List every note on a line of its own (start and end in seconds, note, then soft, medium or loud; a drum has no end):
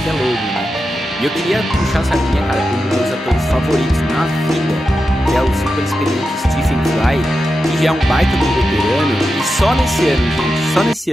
0.00 0.12 G#1 medium
0.00 0.15 G#2 medium
0.00 0.16 G#2 medium
0.00 0.15 D#3 medium
0.00 0.16 D#3 medium
0.00 0.15 G#3 medium
0.00 0.16 G#3 medium
0.00 0.15 C4 medium
0.00 0.16 C4 medium
0.00 0.13 D#4 medium
0.00 0.15 D#4 medium
0.00 0.16 D#4 medium
0.00 0.15 G#4 medium
0.00 0.16 G#4 medium
0.00 0.13 C5 medium
0.00 0.93 G#5 loud
0.00 0.34 A#5 medium
0.15 0.94 A#2 loud
0.15 0.94 D3 medium
0.15 0.95 F3 loud
0.15 0.95 A#3 loud
0.15 0.94 F4 medium
0.15 0.94 A#4 medium
0.15 0.73 A#4 medium
0.15 1.72 D5 medium
0.20 0.96 D4 loud
0.20 0.96 G#4 loud
0.36 0.55 G5 medium
0.56 0.75 F5 loud
0.74 0.92 A#2 medium
0.74 0.92 D3 medium
0.74 0.93 F3 medium
0.74 0.93 A#3 medium
0.74 0.93 D4 medium
0.74 0.93 A#4 medium
0.74 1.71 D5 medium
0.95 1.73 G2 medium
0.95 1.73 D3 medium
0.95 1.73 G3 medium
0.95 1.74 A#3 medium
0.95 1.74 D4 loud
0.95 1.72 G4 medium
0.95 1.74 G4 loud
0.95 1.49 A#4 loud
0.95 1.74 A#4 medium
0.95 1.74 A#5 medium
1.35 snare medium
1.51 1.73 G2 medium
1.51 1.72 D3 medium
1.51 1.72 G3 medium
1.51 1.72 A#3 medium
1.51 1.71 D4 medium
1.51 1.71 A#4 medium
1.51 floor tom medium
1.70 1.90 C2 loud
1.70 2.13 C3 loud
1.70 2.14 D#3 loud
1.70 6.41 G4 medium
1.70 10.93 D#5 medium
1.70 1.78 C6 loud
1.70 kick loud
1.70 crash loud
1.70 crash medium
1.75 2.15 G3 loud
1.75 2.14 C4 loud
1.75 2.16 G4 loud
1.75 3.30 C5 medium
1.75 10.93 A#5 loud
1.79 2.12 C6 medium
1.94 2.26 C2 medium
1.94 kick loud
1.94 crash medium
2.11 2.31 C3 medium
2.11 2.31 D#3 medium
2.11 2.39 A#5 loud
2.11 snare loud
2.11 crash loud
2.16 2.33 G3 medium
2.16 2.33 C4 medium
2.16 2.34 G4 loud
2.32 2.98 G2 medium
2.32 2.51 C3 medium
2.32 2.51 D#3 medium
2.32 2.53 G3 medium
2.32 2.52 C4 medium
2.32 2.54 G4 medium
2.32 kick loud
2.32 crash medium
2.41 2.60 G5 medium
2.52 2.89 C3 loud
2.52 2.91 D#3 loud
2.52 2.91 G3 loud
2.52 2.92 C4 loud
2.52 2.93 G4 loud
2.52 crash loud
2.60 2.91 G#5 loud
2.73 crash medium
2.89 3.12 C3 medium
2.89 3.12 D#3 medium
2.89 3.13 G3 medium
2.89 3.13 C4 medium
2.89 3.15 G4 medium
2.89 2.96 D#5 medium
2.89 snare loud
2.89 crash medium
2.98 3.30 D#5 medium
3.11 3.31 C3 loud
3.11 3.30 D#3 medium
3.11 3.32 G3 loud
3.11 3.31 C4 medium
3.11 3.33 G4 medium
3.11 crash medium
3.28 3.47 D#2 medium
3.28 3.71 D#3 loud
3.28 4.86 A#4 medium
3.28 3.40 F5 medium
3.28 kick loud
3.28 crash medium
3.32 3.73 A#3 loud
3.32 3.73 D#4 loud
3.32 3.74 G4 loud
3.32 3.45 D#5 medium
3.47 3.83 D#2 loud
3.47 4.63 D#5 medium
3.47 crash medium
3.51 kick medium
3.70 3.89 D#3 medium
3.70 3.90 A#3 medium
3.70 3.92 D#4 medium
3.70 3.92 G4 medium
3.70 snare loud
3.70 crash medium
3.89 4.06 D#2 loud
3.89 4.09 D#3 medium
3.89 4.10 A#3 medium
3.89 4.10 D#4 medium
3.89 4.11 G4 medium
3.89 kick medium
3.89 crash medium
4.08 4.74 D#2 loud
4.08 4.47 D#3 loud
4.08 4.49 A#3 loud
4.08 4.49 D#4 loud
4.08 4.50 G4 loud
4.08 crash medium
4.29 crash medium
4.48 4.67 D#3 medium
4.48 4.69 A#3 medium
4.48 4.69 D#4 loud
4.48 4.70 G4 medium
4.48 snare loud
4.48 crash medium
4.68 4.87 D#3 medium
4.68 4.89 A#3 medium
4.68 4.89 D#4 medium
4.68 4.90 G4 loud
4.68 crash medium
4.86 5.04 C2 loud
4.86 5.26 C3 loud
4.86 5.27 D#3 loud
4.86 5.28 G3 loud
4.86 6.44 C5 medium
4.86 4.96 G5 loud
4.86 kick loud
4.86 crash medium
4.90 5.29 D#4 loud
4.90 5.29 G4 loud
4.97 5.25 G5 loud
5.07 5.40 C2 medium
5.07 kick medium
5.07 crash medium
5.25 5.45 C3 medium
5.25 5.45 D#3 medium
5.25 5.47 G3 loud
5.25 5.34 A#5 loud
5.25 snare loud
5.25 crash medium
5.30 5.48 D#4 loud
5.30 5.48 G4 loud
5.35 5.67 A#5 loud
5.46 6.12 G2 loud
5.46 5.65 C3 medium
5.46 5.66 D#3 medium
5.46 5.67 G3 medium
5.46 5.68 D#4 medium
5.46 5.68 G4 medium
5.46 kick medium
5.46 crash medium
5.66 6.04 C3 loud
5.66 6.05 D#3 loud
5.66 6.06 G3 loud
5.66 6.07 D#4 loud
5.66 6.08 G4 loud
5.66 5.94 D6 loud
5.66 crash medium
5.86 crash medium
5.92 6.21 C6 loud
6.05 6.23 C3 medium
6.05 6.23 D#3 medium
6.05 6.25 G3 medium
6.05 6.26 D#4 medium
6.05 6.26 G4 medium
6.05 snare loud
6.05 crash loud
6.23 6.43 C3 medium
6.23 6.43 D#3 medium
6.23 6.44 G3 loud
6.23 6.44 D#4 medium
6.23 6.45 G4 loud
6.23 6.44 A#5 medium
6.23 crash medium
6.44 6.61 D#2 medium
6.44 6.82 D#3 loud
6.44 6.84 A#3 loud
6.44 6.85 D#4 loud
6.44 10.93 G4 medium
6.44 6.85 G4 loud
6.44 8.00 A#4 medium
6.44 7.78 G5 medium
6.44 kick loud
6.44 crash medium
6.65 6.97 D#2 loud
6.65 kick medium
6.65 crash medium
6.83 7.03 D#3 medium
6.83 7.05 A#3 medium
6.83 7.05 D#4 medium
6.83 7.05 G4 loud
6.83 snare loud
6.83 crash medium
7.04 7.20 D#2 loud
7.04 7.21 D#3 medium
7.04 7.23 A#3 medium
7.04 7.24 D#4 medium
7.04 7.24 G4 medium
7.04 kick medium
7.04 crash medium
7.22 7.88 D#2 loud
7.22 7.60 D#3 loud
7.22 7.61 A#3 medium
7.22 7.62 D#4 loud
7.22 7.62 G4 loud
7.22 crash loud
7.44 crash medium
7.61 7.80 D#3 medium
7.61 7.82 A#3 medium
7.61 7.82 D#4 medium
7.61 7.83 G4 medium
7.61 snare loud
7.61 crash medium
7.81 8.00 D#3 medium
7.81 8.02 A#3 medium
7.81 8.03 D#4 medium
7.81 8.03 G4 medium
7.81 crash medium
8.00 8.18 C2 loud
8.00 8.40 C3 loud
8.00 8.40 D#3 loud
8.00 8.42 G3 loud
8.00 8.42 D#4 loud
8.00 8.43 G4 loud
8.00 9.57 C5 medium
8.00 8.08 G5 loud
8.00 kick loud
8.00 crash medium
8.10 8.41 G5 loud
8.21 8.54 C2 medium
8.21 kick medium
8.21 crash medium
8.40 8.61 C3 medium
8.40 8.61 D#3 medium
8.40 8.63 G3 medium
8.40 8.63 D#4 loud
8.40 8.63 G4 medium
8.40 8.47 A#5 loud
8.40 snare loud
8.40 crash medium
8.49 8.77 A#5 loud
8.61 9.26 G2 loud
8.61 8.80 C3 medium
8.61 8.81 D#3 medium
8.61 8.82 G3 medium
8.61 8.83 D#4 medium
8.61 8.83 G4 medium
8.61 kick medium
8.61 crash medium
8.78 9.19 C3 loud
8.78 9.20 D#3 loud
8.78 9.21 G3 loud
8.78 8.98 A#5 loud
8.78 crash loud
8.83 9.21 D#4 loud
8.83 9.21 G4 loud
8.99 9.36 D#6 loud
8.99 crash medium
9.20 9.38 C3 medium
9.20 9.39 D#3 medium
9.20 9.40 G3 medium
9.20 9.41 D#4 medium
9.20 9.42 G4 medium
9.20 snare loud
9.20 crash medium
9.39 9.58 C3 medium
9.39 9.57 D#3 medium
9.39 9.59 G3 medium
9.39 9.59 D#4 medium
9.39 9.60 G4 loud
9.39 9.60 C6 loud
9.39 crash medium
9.58 9.75 D#2 medium
9.58 9.96 D#3 loud
9.58 9.97 A#3 loud
9.58 9.98 D#4 loud
9.58 9.98 G4 loud
9.58 10.93 A#4 medium
9.58 9.77 A#5 loud
9.58 kick loud
9.58 crash medium
9.78 10.11 D#2 loud
9.78 10.39 A#5 loud
9.78 kick loud
9.78 crash medium
9.97 10.15 D#3 medium
9.97 10.17 A#3 medium
9.97 10.18 D#4 medium
9.97 10.18 G4 medium
9.97 snare loud
9.97 crash medium
10.17 10.34 D#2 loud
10.17 10.35 D#3 medium
10.17 10.37 A#3 medium
10.17 10.38 D#4 medium
10.17 10.38 G4 medium
10.17 kick medium
10.17 crash medium
10.36 10.93 D#2 loud
10.36 10.74 D#3 medium
10.36 10.76 A#3 loud
10.36 10.76 D#4 loud
10.36 10.77 G4 loud
10.36 10.78 C6 loud
10.36 crash loud
10.56 crash medium
10.76 10.93 D#3 medium
10.76 10.93 A#3 medium
10.76 10.93 D#4 medium
10.76 10.93 G4 loud
10.76 10.93 A#5 loud
10.76 snare loud
10.76 crash medium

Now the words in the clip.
que é Logan, né? E eu queria puxar a sardinha, cara, para um dos meus atores favoritos na vida, que é o super experiente Stephen Fry, que já é um baita de um veterano, e só nesse ano, gente, só nesse